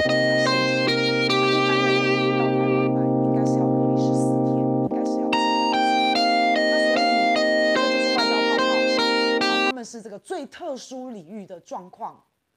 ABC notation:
X:1
M:12/8
L:1/8
Q:3/8=49
K:Cm
V:1 name="Overdriven electric guitar"
e c B G4 z4 z | z b g f e f e c B c B G |]
V:2 name="Tonewheel organ"
[C,B,CEG]12 | [B,CEG]12 |]